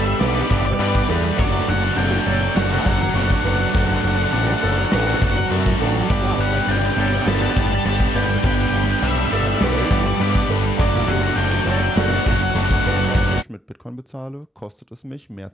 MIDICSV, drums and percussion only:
0, 0, Header, 1, 2, 480
1, 0, Start_track
1, 0, Key_signature, 1, "major"
1, 0, Tempo, 588235
1, 1128, Time_signature, 4, 2, 24, 8
1, 10965, End_track
2, 0, Start_track
2, 0, Title_t, "Drums"
2, 170, Note_on_c, 9, 38, 114
2, 170, Note_on_c, 9, 49, 74
2, 251, Note_off_c, 9, 38, 0
2, 251, Note_off_c, 9, 49, 0
2, 301, Note_on_c, 9, 38, 31
2, 382, Note_off_c, 9, 38, 0
2, 415, Note_on_c, 9, 36, 95
2, 497, Note_off_c, 9, 36, 0
2, 659, Note_on_c, 9, 49, 72
2, 741, Note_off_c, 9, 49, 0
2, 775, Note_on_c, 9, 36, 88
2, 857, Note_off_c, 9, 36, 0
2, 1135, Note_on_c, 9, 36, 117
2, 1143, Note_on_c, 9, 49, 71
2, 1217, Note_off_c, 9, 36, 0
2, 1224, Note_off_c, 9, 49, 0
2, 1620, Note_on_c, 9, 49, 71
2, 1701, Note_off_c, 9, 49, 0
2, 2097, Note_on_c, 9, 38, 120
2, 2097, Note_on_c, 9, 49, 72
2, 2179, Note_off_c, 9, 38, 0
2, 2179, Note_off_c, 9, 49, 0
2, 2335, Note_on_c, 9, 36, 100
2, 2417, Note_off_c, 9, 36, 0
2, 2578, Note_on_c, 9, 49, 67
2, 2659, Note_off_c, 9, 49, 0
2, 2695, Note_on_c, 9, 36, 87
2, 2776, Note_off_c, 9, 36, 0
2, 3057, Note_on_c, 9, 36, 115
2, 3057, Note_on_c, 9, 49, 62
2, 3138, Note_off_c, 9, 49, 0
2, 3139, Note_off_c, 9, 36, 0
2, 3542, Note_on_c, 9, 49, 67
2, 3624, Note_off_c, 9, 49, 0
2, 4013, Note_on_c, 9, 38, 119
2, 4013, Note_on_c, 9, 49, 71
2, 4095, Note_off_c, 9, 38, 0
2, 4095, Note_off_c, 9, 49, 0
2, 4140, Note_on_c, 9, 38, 33
2, 4221, Note_off_c, 9, 38, 0
2, 4259, Note_on_c, 9, 36, 96
2, 4341, Note_off_c, 9, 36, 0
2, 4501, Note_on_c, 9, 49, 72
2, 4583, Note_off_c, 9, 49, 0
2, 4620, Note_on_c, 9, 36, 89
2, 4702, Note_off_c, 9, 36, 0
2, 4974, Note_on_c, 9, 49, 67
2, 4979, Note_on_c, 9, 36, 114
2, 5055, Note_off_c, 9, 49, 0
2, 5060, Note_off_c, 9, 36, 0
2, 5457, Note_on_c, 9, 49, 69
2, 5539, Note_off_c, 9, 49, 0
2, 5937, Note_on_c, 9, 38, 115
2, 5937, Note_on_c, 9, 49, 71
2, 6018, Note_off_c, 9, 38, 0
2, 6018, Note_off_c, 9, 49, 0
2, 6063, Note_on_c, 9, 38, 32
2, 6145, Note_off_c, 9, 38, 0
2, 6174, Note_on_c, 9, 36, 100
2, 6256, Note_off_c, 9, 36, 0
2, 6408, Note_on_c, 9, 49, 72
2, 6490, Note_off_c, 9, 49, 0
2, 6529, Note_on_c, 9, 36, 92
2, 6611, Note_off_c, 9, 36, 0
2, 6878, Note_on_c, 9, 49, 62
2, 6887, Note_on_c, 9, 36, 112
2, 6960, Note_off_c, 9, 49, 0
2, 6969, Note_off_c, 9, 36, 0
2, 7363, Note_on_c, 9, 49, 63
2, 7445, Note_off_c, 9, 49, 0
2, 7840, Note_on_c, 9, 38, 121
2, 7840, Note_on_c, 9, 49, 68
2, 7922, Note_off_c, 9, 38, 0
2, 7922, Note_off_c, 9, 49, 0
2, 7966, Note_on_c, 9, 38, 31
2, 8047, Note_off_c, 9, 38, 0
2, 8085, Note_on_c, 9, 36, 101
2, 8167, Note_off_c, 9, 36, 0
2, 8332, Note_on_c, 9, 49, 67
2, 8414, Note_off_c, 9, 49, 0
2, 8447, Note_on_c, 9, 36, 90
2, 8529, Note_off_c, 9, 36, 0
2, 8808, Note_on_c, 9, 36, 118
2, 8809, Note_on_c, 9, 49, 70
2, 8890, Note_off_c, 9, 36, 0
2, 8890, Note_off_c, 9, 49, 0
2, 9290, Note_on_c, 9, 49, 68
2, 9372, Note_off_c, 9, 49, 0
2, 9770, Note_on_c, 9, 38, 125
2, 9770, Note_on_c, 9, 49, 71
2, 9852, Note_off_c, 9, 38, 0
2, 9852, Note_off_c, 9, 49, 0
2, 9892, Note_on_c, 9, 38, 31
2, 9974, Note_off_c, 9, 38, 0
2, 10008, Note_on_c, 9, 36, 97
2, 10089, Note_off_c, 9, 36, 0
2, 10244, Note_on_c, 9, 49, 67
2, 10326, Note_off_c, 9, 49, 0
2, 10369, Note_on_c, 9, 36, 90
2, 10450, Note_off_c, 9, 36, 0
2, 10719, Note_on_c, 9, 49, 63
2, 10730, Note_on_c, 9, 36, 113
2, 10801, Note_off_c, 9, 49, 0
2, 10811, Note_off_c, 9, 36, 0
2, 10965, End_track
0, 0, End_of_file